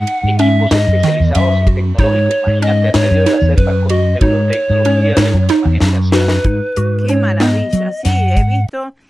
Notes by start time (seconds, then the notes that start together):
Already playing: D#4 F#5
0.07 ride
0.23 G#2
0.38 C#4 E5, ride
0.71 G#2 D#5, snare, ride
0.87 F#2
1.03 D#3, snare, ride
1.20 E2
1.35 F#2 E5, ride
1.67 F#4, kick, ride
1.98 G#2 D#4 C#5, kick, ride
2.31 ride
2.47 G#2
2.62 C#4 D#5, ride
2.94 G#2 C#5, snare, ride
3.11 F#2
3.26 D#4, snare, ride
3.41 E2
3.57 F#2 B4, kick, ride
3.89 F#4 D#5, ride
4.20 G#2 D#4 C#5, kick, ride
4.53 ride
4.69 G#2
4.85 C#4, ride
5.17 G#2, snare, ride
5.33 F#2
5.49 D#4, snare, ride
5.65 E2
5.80 F#2, snare
6.12 F#4 B4, snare
6.28 snare
6.44 G#2 D#4, kick, closed hi-hat
6.76 G#2 F#4, closed hi-hat
7.08 C#4 C#5, closed hi-hat
7.40 B3 D#5, snare, closed hi-hat
7.73 F#3, closed hi-hat
8.04 F#2 F#5, snare, closed hi-hat
8.37 G#2, kick, closed hi-hat